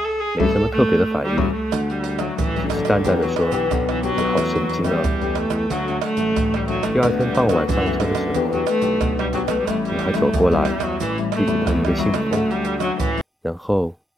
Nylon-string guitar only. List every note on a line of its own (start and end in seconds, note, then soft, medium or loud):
0.40 0.51 G3 medium
0.40 0.50 A3 loud
0.40 0.50 C#4 medium
1.38 1.49 G3 loud
1.38 1.49 A3 loud
1.38 1.49 C#4 loud
1.72 2.35 D3 medium
2.19 2.48 F#3 medium
2.19 2.49 A3 medium
2.19 2.49 D4 medium
2.38 3.01 A2 medium
2.56 3.00 F#3 medium
2.56 3.00 A3 medium
2.56 3.00 D4 medium
3.05 3.68 E3 medium
3.05 3.49 B3 medium
3.05 3.50 D4 medium
3.05 3.50 G4 medium
3.52 3.98 B3 medium
3.52 3.98 D4 medium
3.52 3.98 G4 medium
3.71 4.34 B2 medium
4.03 4.32 B3 medium
4.03 4.32 D4 medium
4.03 4.32 G4 medium
4.37 5.01 E3 medium
4.37 4.69 A3 medium
4.37 4.69 C#4 medium
4.84 5.14 A3 medium
4.84 5.14 C#4 medium
4.84 5.14 G4 medium
5.03 5.67 E3 medium
5.21 5.68 A3 medium
5.21 5.68 C#4 medium
5.21 5.68 G4 medium
5.70 6.33 D3 medium
5.70 5.80 F#3 medium
5.70 5.80 A3 medium
5.70 5.81 D4 medium
5.88 6.15 F#3 medium
5.88 6.15 A3 medium
5.88 6.15 D4 medium
6.17 6.63 F#3 medium
6.17 6.63 A3 medium
6.17 6.63 D4 medium
6.37 7.00 A2 medium
6.68 6.89 F#3 medium
6.68 6.89 A3 medium
6.68 6.89 D4 medium
7.03 7.66 D3 medium
7.03 7.34 A3 medium
7.03 7.34 B3 medium
7.03 7.34 F#4 medium
7.49 7.79 A3 medium
7.49 7.79 B3 medium
7.49 7.79 F#4 medium
7.69 8.32 D3 medium
7.87 8.33 A3 medium
7.87 8.33 B3 medium
7.87 8.34 F#4 medium
8.35 8.98 E3 medium
8.35 8.45 B3 medium
8.35 8.45 D4 soft
8.35 8.46 G4 medium
8.53 8.80 B3 medium
8.53 8.80 D4 medium
8.53 8.81 G4 medium
8.81 9.28 B3 medium
8.81 9.28 D4 medium
8.81 9.28 G4 medium
9.01 9.65 B2 medium
9.33 9.53 B3 medium
9.33 9.53 D4 medium
9.33 9.54 G4 medium
9.68 10.31 A2 medium
9.68 10.12 G3 medium
9.68 10.13 C#4 medium
9.68 10.13 E4 medium
10.15 10.44 G3 medium
10.15 10.44 C#4 medium
10.15 10.45 E4 medium
10.34 10.97 E3 medium
10.52 11.12 G3 medium
10.52 11.12 C#4 medium
10.52 11.13 E4 medium
11.01 11.64 A2 medium
11.18 11.45 G3 medium
11.18 11.46 C#4 medium
11.18 11.46 E4 medium
11.47 11.93 G3 medium
11.47 11.93 C#4 medium
11.47 11.94 E4 medium
11.67 12.30 E3 medium
11.98 12.19 G3 medium
11.98 12.19 C#4 medium
11.98 12.19 E4 medium
12.33 12.96 D3 medium
12.33 12.64 F#3 medium
12.33 12.65 A3 medium
12.33 12.65 C#4 medium
12.80 13.09 F#3 medium
12.80 13.09 A3 medium
12.80 13.10 C#4 medium
12.99 13.21 A2 medium
13.17 13.21 F#3 medium
13.17 13.21 A3 medium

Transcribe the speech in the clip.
没什么特别的反应，只是淡淡的说：“你好神经啊。”第二天傍晚上车的时候，女孩走过来，递给他一个信封，然后